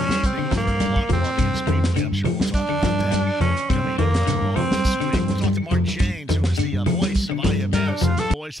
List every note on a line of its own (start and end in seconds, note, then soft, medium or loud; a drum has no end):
0.00 0.12 F3 medium
0.00 0.28 C#4 medium
0.09 0.32 G3 medium
0.09 snare medium
0.09 high conga medium
0.09 shekere medium
0.24 0.54 C4 medium
0.24 kick medium
0.24 closed hi-hat medium
0.24 shekere medium
0.38 0.47 D3 medium
0.38 muted fingered electric bass stroke soft
0.38 claves medium
0.51 0.99 G2 medium
0.51 0.70 F3 medium
0.51 kick medium
0.51 snare medium
0.51 closed hi-hat medium
0.51 high conga medium
0.51 shekere medium
0.57 1.08 A#3 medium
0.67 kick medium
0.67 closed hi-hat soft
0.67 shekere soft
0.80 0.99 G3 medium
0.80 closed hi-hat medium
0.80 high conga medium
0.80 shekere medium
0.96 kick medium
0.96 claves medium
1.09 1.22 F2 medium
1.09 1.27 F3 medium
1.09 1.94 C4 medium
1.09 kick medium
1.09 closed hi-hat soft
1.09 low conga medium
1.09 shekere soft
1.24 shekere medium
1.38 1.51 G2 medium
1.38 1.56 C3 medium
1.38 kick loud
1.38 closed hi-hat medium
1.38 claves medium
1.38 shekere medium
1.54 muted fingered electric bass stroke soft
1.54 high conga medium
1.67 1.91 F2 medium
1.67 1.85 D#3 medium
1.67 closed hi-hat medium
1.67 high conga medium
1.84 snare medium
1.84 shekere soft
1.96 2.14 D3 medium
1.96 closed hi-hat medium
1.96 low conga medium
1.96 claves medium
1.96 shekere medium
2.12 2.23 G2 medium
2.24 2.43 F3 medium
2.24 open hi-hat medium
2.24 low conga medium
2.24 claves medium
2.24 shekere soft
2.40 2.64 G3 medium
2.40 snare medium
2.40 high conga medium
2.40 shekere medium
2.54 3.37 D4 medium
2.54 kick medium
2.54 closed hi-hat medium
2.54 shekere medium
2.69 2.78 D3 medium
2.69 muted fingered electric bass stroke soft
2.69 claves medium
2.82 3.29 G2 medium
2.82 3.01 F3 medium
2.82 kick medium
2.82 snare medium
2.82 closed hi-hat medium
2.82 high conga medium
2.82 shekere medium
2.99 high conga medium
2.99 shekere soft
3.11 3.29 G3 medium
3.11 snare soft
3.11 closed hi-hat medium
3.11 high conga medium
3.11 shekere loud
3.27 claves medium
3.40 3.53 F2 medium
3.40 3.59 F3 medium
3.40 3.71 C#4 medium
3.40 closed hi-hat medium
3.40 low conga medium
3.40 shekere soft
3.57 closed hi-hat medium
3.57 shekere medium
3.70 3.82 G2 loud
3.70 3.88 C3 medium
3.70 3.98 C4 medium
3.70 kick loud
3.70 closed hi-hat medium
3.70 claves medium
3.70 shekere medium
3.85 muted fingered electric bass stroke soft
3.85 high conga medium
3.98 4.21 F2 medium
3.98 4.16 D#3 medium
3.98 4.57 A#3 medium
3.98 closed hi-hat medium
3.98 high conga medium
4.14 snare medium
4.14 closed hi-hat medium
4.14 shekere soft
4.27 4.45 D3 medium
4.27 snare soft
4.27 closed hi-hat medium
4.27 high conga medium
4.27 low conga medium
4.27 claves medium
4.27 shekere medium
4.41 4.53 G2 loud
4.56 4.74 F3 medium
4.56 5.42 C4 medium
4.56 open hi-hat medium
4.56 low conga medium
4.56 claves medium
4.56 shekere soft
4.71 4.94 G3 medium
4.71 snare medium
4.71 high conga medium
4.71 shekere medium
4.85 kick medium
4.85 closed hi-hat medium
4.85 shekere medium
5.00 5.09 D3 medium
5.00 muted fingered electric bass stroke soft
5.00 snare soft
5.00 claves medium
5.13 5.60 G2 medium
5.13 5.32 F3 medium
5.13 kick medium
5.13 snare medium
5.13 closed hi-hat medium
5.13 high conga medium
5.13 shekere medium
5.28 snare soft
5.28 closed hi-hat soft
5.28 high conga medium
5.28 shekere soft
5.41 5.61 G3 medium
5.41 closed hi-hat medium
5.41 high conga medium
5.41 shekere medium
5.57 claves medium
5.71 5.83 F2 medium
5.71 5.89 F3 medium
5.71 closed hi-hat soft
5.71 low conga medium
5.71 shekere soft
5.88 high conga medium
5.88 shekere medium
5.99 6.13 G2 medium
5.99 muted clean electric guitar stroke medium
5.99 kick loud
5.99 closed hi-hat medium
5.99 claves medium
5.99 shekere medium
6.15 muted fingered electric bass stroke soft
6.29 6.52 F2 medium
6.29 6.47 D#3 medium
6.29 snare soft
6.29 closed hi-hat medium
6.29 high conga medium
6.44 snare medium
6.44 shekere soft
6.57 6.76 D3 medium
6.57 closed hi-hat medium
6.57 claves medium
6.57 shekere medium
6.73 6.84 G2 medium
6.86 7.04 F3 medium
6.86 open hi-hat medium
6.86 low conga medium
6.86 claves medium
6.86 shekere soft
7.01 7.25 G3 medium
7.01 snare medium
7.01 high conga medium
7.01 shekere medium
7.15 kick medium
7.15 closed hi-hat medium
7.15 shekere medium
7.30 7.39 D3 medium
7.30 muted fingered electric bass stroke soft
7.30 claves medium
7.43 7.91 G2 medium
7.43 7.62 F3 medium
7.43 kick medium
7.43 snare medium
7.43 closed hi-hat medium
7.43 high conga loud
7.43 shekere medium
7.60 shekere soft
7.73 7.91 G3 medium
7.73 7.90 A#4 medium
7.73 closed hi-hat medium
7.73 high conga medium
7.73 shekere medium
7.88 8.05 D4 medium
7.88 claves medium
8.01 8.14 F2 medium
8.01 8.20 F3 medium
8.01 8.21 F4 medium
8.01 closed hi-hat medium
8.01 low conga medium
8.01 shekere soft
8.17 8.34 A4 medium
8.17 snare soft
8.17 closed hi-hat soft
8.17 high conga medium
8.17 shekere medium
8.30 8.34 C3 medium